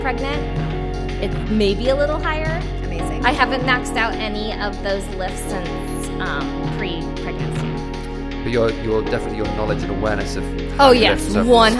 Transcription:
0.00 0.30 F1 medium
0.00 3.39 D#3 medium
0.00 0.28 F3 medium
0.00 0.29 B3 medium
0.00 0.30 C#4 medium
0.00 0.31 G#4 medium
0.00 11.75 G#4 medium
0.00 0.72 A#4 medium
0.00 3.39 F5 medium
0.17 ride soft
0.17 tambourine medium
0.30 3.34 F#1 medium
0.30 2.94 D#3 medium
0.30 2.95 A#3 medium
0.30 ride medium
0.30 tambourine medium
0.34 2.96 C#4 medium
0.34 2.97 F#4 medium
0.56 snare soft
0.56 tambourine soft
0.70 1.44 F#4 medium
0.70 ride medium
0.94 tambourine medium
1.09 ride medium
1.09 tambourine medium
1.31 snare soft
1.31 tambourine soft
1.46 open hi-hat medium
1.69 tambourine medium
1.85 2.96 F#4 medium
1.85 ride medium
1.85 tambourine medium
2.07 tambourine soft
2.23 ride medium
2.45 snare soft
2.45 tambourine medium
2.61 ride medium
2.61 tambourine medium
2.84 tambourine soft
2.97 3.32 D#3 medium
2.97 3.33 A#3 medium
2.97 3.33 C#4 medium
2.97 3.34 F#4 medium
2.97 ride medium
3.22 tambourine medium
3.34 9.42 D#1 medium
3.34 5.43 D#3 medium
3.34 5.44 A#3 medium
3.34 11.75 C#4 medium
3.34 3.62 C#4 medium
3.34 11.75 A#4 medium
3.34 ride medium
3.34 tambourine medium
3.39 5.45 C#4 medium
3.39 5.46 F#4 medium
3.59 snare soft
3.59 tambourine soft
3.75 ride medium
3.97 tambourine medium
4.12 4.86 F#4 medium
4.12 5.99 F#4 medium
4.12 ride medium
4.12 tambourine medium
4.35 tambourine soft
4.52 ride medium
4.73 tambourine medium
4.89 6.38 C#4 medium
4.89 ride medium
4.89 tambourine medium
5.11 ride soft
5.11 tambourine soft
5.28 ride medium
5.47 6.36 D#3 medium
5.47 6.37 A#3 medium
5.47 tambourine medium
5.51 6.38 C#4 medium
5.51 6.39 F#4 medium
5.64 ride medium
5.64 tambourine medium
5.87 tambourine soft
6.03 ride medium
6.25 ride soft
6.25 tambourine medium
6.38 9.01 D#3 medium
6.38 9.03 A#3 medium
6.38 6.66 C#4 medium
6.38 ride medium
6.38 tambourine soft
6.42 9.04 C#4 medium
6.42 9.05 F#4 medium
6.63 snare soft
6.63 tambourine soft
6.79 ride medium
7.01 tambourine medium
7.16 7.89 F#4 medium
7.16 ride medium
7.16 tambourine medium
7.39 snare soft
7.39 tambourine soft
7.55 snare medium
7.55 ride medium
7.77 tambourine medium
7.93 9.42 C#4 medium
7.93 ride medium
7.93 tambourine medium
8.15 tambourine soft
8.31 ride medium
8.53 ride soft
8.53 tambourine medium
8.68 ride medium
8.68 tambourine medium
8.91 tambourine soft
9.05 9.40 D#3 medium
9.05 9.41 A#3 medium
9.05 9.41 C#4 medium
9.05 9.42 F#4 medium
9.05 9.82 G#4 loud
9.05 ride medium
9.29 tambourine medium
9.42 11.75 F1 medium
9.42 11.50 F3 medium
9.42 11.51 B3 medium
9.42 9.69 C#4 medium
9.42 ride medium
9.42 tambourine medium
9.46 11.52 C#4 medium
9.46 11.53 G#4 medium
9.68 snare soft
9.68 tambourine soft
9.82 10.54 F4 medium
9.82 ride medium
10.05 tambourine medium
10.20 10.93 G#4 medium
10.20 ride medium
10.20 tambourine medium
10.44 tambourine soft
10.59 ride medium
10.80 tambourine medium
10.96 11.75 C#4 medium
10.96 11.32 D#4 medium
10.96 ride medium
10.96 tambourine medium
11.19 ride soft
11.19 tambourine soft
11.34 11.75 F4 medium
11.34 ride medium
11.54 11.75 F3 medium
11.54 11.75 B3 medium
11.54 tambourine medium
11.58 11.75 C#4 medium
11.58 11.75 G#4 medium
11.72 ride medium
11.72 tambourine soft

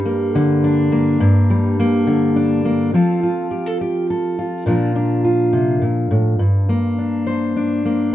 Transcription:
0.00 1.19 G2 medium
0.00 1.17 G3 medium
0.00 1.29 A#4 medium
0.05 0.91 A#3 medium
0.35 1.18 D3 medium
0.64 2.35 D4 medium
0.92 1.78 A#3 medium
1.20 2.93 G2 medium
1.50 2.90 G3 medium
1.80 2.64 A#3 medium
2.07 2.90 D3 medium
2.36 2.94 D4 medium
2.65 2.94 A#3 medium
2.94 4.65 F3 medium
2.94 4.64 C4 soft
2.94 3.23 F4 soft
2.94 3.51 A4 soft
3.23 4.37 F4 soft
3.51 3.66 G4 soft
3.66 3.80 A4 soft
3.81 4.09 G4 soft
4.10 4.64 A4 soft
4.39 4.64 F4 soft
4.66 5.80 A#2 medium
4.66 6.40 F3 soft
4.66 4.95 D4 soft
4.66 5.23 F4 soft
4.66 7.26 A#4 soft
4.96 6.69 D4 soft
5.24 6.37 F4 soft
5.53 5.82 C3 medium
5.82 6.10 A#2 soft
6.11 6.39 A2 soft
6.39 8.12 G2 medium
6.69 7.84 A#3 soft
6.98 7.55 D4 soft
7.27 8.10 C5 medium
7.56 8.14 D4 soft
7.85 8.14 A#3 soft

